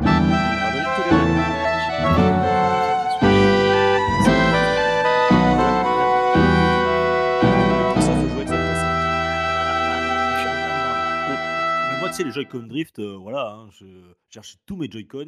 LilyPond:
<<
  \new Staff \with { instrumentName = "Violin" } { \time 4/4 \key e \minor \tempo 4 = 114 g''2 a''4 e''4 | fis''2 g''4 a''8 b''8 | g''4 a''4 fis''4 fis''4 | g''4 e''4 g''8 e''8 dis''4 |
g''1~ | g''1 | }
  \new Staff \with { instrumentName = "Bandoneon" } { \time 4/4 \key e \minor <e'' a''>8 <e'' g''>4 <c'' e''>8 <cis'' fis''>8 <e'' g''>16 <cis'' e''>16 <e'' a''>8 <d'' fis''>16 <cis'' e''>16 | <a' d''>8 <a' c''>4 r8 <g' b'>4. r8 | <c'' e''>8 <b' d''>4 <b' dis''>4 <a' c''>8 <fis' b'>4~ | <fis' b'>2. r4 |
e''1~ | e''1 | }
  \new Staff \with { instrumentName = "String section" } { \time 4/4 \key e \minor <d' e' g'>8 r4. <e cis' e' a'>8 r4. | <fis d' fis' a'>8 r4. <b g' a'>8 r4. | <c' g' a'>8 r4. <b dis' fis'>8 r4. | <b e' g'>8 r4. <b e' g'>8 r8 <b dis' a'>8 r8 |
<b e' g'>1~ | <b e' g'>1 | }
  \new Staff \with { instrumentName = "Grand piano" } { \clef bass \time 4/4 \key e \minor <e, d e g b e'>8 r4. <e, cis e a e'>8 r4 r32 dis,32 e,32 f,32 | <fis, d fis a fis'>8 r4. <g,, g, d a b g'>8 r4 r32 fis,,32 g,,32 gis,,32 | <a,, a, e a c' g'>8 r4. <b,, b, dis fis b fis'>8 r4. | <e, e g b g'>8 r4. <b,, b, e g b g'>8 r8 <b,, b, dis a b fis'>8 r8 |
<e, b e' g'>1~ | <e, b e' g'>1 | }
>>